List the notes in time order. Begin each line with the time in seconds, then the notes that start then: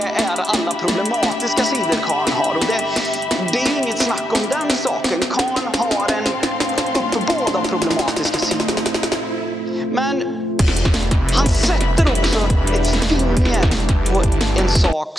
Already playing: G3 D4 E4 G4 A4 B4 E5 B5, riser
0.01 closed hi-hat
0.19 snare, closed hi-hat
0.27 closed hi-hat
0.36 closed hi-hat
0.45 closed hi-hat
0.53 snare, closed hi-hat
0.71 closed hi-hat
0.88 snare, closed hi-hat
1.05 closed hi-hat
1.14 closed hi-hat
1.23 snare, closed hi-hat
1.31 closed hi-hat
1.40 closed hi-hat
1.57 snare, closed hi-hat
1.66 closed hi-hat
1.75 closed hi-hat
1.84 closed hi-hat
1.92 snare, closed hi-hat
2.10 closed hi-hat
2.27 A4, snare, closed hi-hat
2.44 closed hi-hat
2.62 snare, closed hi-hat
2.70 closed hi-hat
2.79 closed hi-hat
2.96 snare, closed hi-hat
3.05 closed hi-hat
3.14 closed hi-hat
3.22 closed hi-hat
3.31 snare, closed hi-hat
3.48 closed hi-hat
3.66 snare, closed hi-hat
3.83 closed hi-hat
3.92 closed hi-hat
4.00 snare, closed hi-hat
4.09 closed hi-hat
4.18 closed hi-hat
4.35 snare, closed hi-hat
4.44 closed hi-hat
4.52 closed hi-hat
4.61 closed hi-hat
4.70 snare, closed hi-hat
4.87 closed hi-hat
5.04 A3 C4 F4 C5, snare, closed hi-hat
5.12 A4
5.22 snare, closed hi-hat
5.39 snare, closed hi-hat
5.46 F5, closed hi-hat
5.56 snare, closed hi-hat
5.73 C6, snare, closed hi-hat
5.82 closed hi-hat
5.91 snare, closed hi-hat
6.00 closed hi-hat
6.08 snare, closed hi-hat
6.26 snare, closed hi-hat
6.43 snare, closed hi-hat
6.60 snare, closed hi-hat
6.69 closed hi-hat
6.78 snare, closed hi-hat
6.86 closed hi-hat
6.95 snare, closed hi-hat
7.12 snare, closed hi-hat
7.21 closed hi-hat
7.30 snare, closed hi-hat
7.38 closed hi-hat
7.47 snare, closed hi-hat
7.64 snare, closed hi-hat
7.82 snare, closed hi-hat
7.90 snare
7.99 snare, closed hi-hat
8.08 snare
8.16 snare, closed hi-hat
8.25 snare, closed hi-hat
8.34 snare, closed hi-hat
8.42 snare
8.51 snare, closed hi-hat
8.60 snare, closed hi-hat
8.68 snare, closed hi-hat
8.77 snare, closed hi-hat
8.86 snare, closed hi-hat
8.94 snare
9.03 snare, closed hi-hat
9.12 snare
10.59 E1 G3 D4 E4 B4, kick, closed hi-hat, crash
10.66 E5, snare
10.71 G4
10.77 closed hi-hat
10.85 kick, snare
10.94 B5, snare, closed hi-hat
11.03 closed hi-hat
11.11 F1, kick, snare, closed hi-hat
11.29 closed hi-hat
11.37 closed hi-hat
11.46 G1, kick, closed hi-hat
11.55 closed hi-hat
11.63 snare, closed hi-hat
11.81 F1, snare, closed hi-hat
11.98 kick, closed hi-hat
12.07 snare
12.15 closed hi-hat
12.24 snare, closed hi-hat
12.33 snare, closed hi-hat
12.41 closed hi-hat
12.50 kick, closed hi-hat
12.67 E1, closed hi-hat
12.76 closed hi-hat
12.85 closed hi-hat
12.93 snare, closed hi-hat
13.02 snare, closed hi-hat
13.19 closed hi-hat
13.37 E1, kick, closed hi-hat
13.45 snare
13.54 closed hi-hat
13.63 A5, kick, snare
13.71 snare, closed hi-hat
13.80 closed hi-hat
13.89 F1, kick, snare, closed hi-hat
14.06 D5, closed hi-hat
14.15 closed hi-hat
14.23 G1, kick, closed hi-hat
14.32 closed hi-hat
14.41 snare, closed hi-hat
14.58 F1, snare, closed hi-hat
14.75 kick, closed hi-hat
14.84 snare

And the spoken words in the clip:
är alla problematiska sidor Karn har. Och det, det är ju inget snack om den saken. Karn har en uppbåd av problematiska sidor. Men han sätter också ett finger på en sak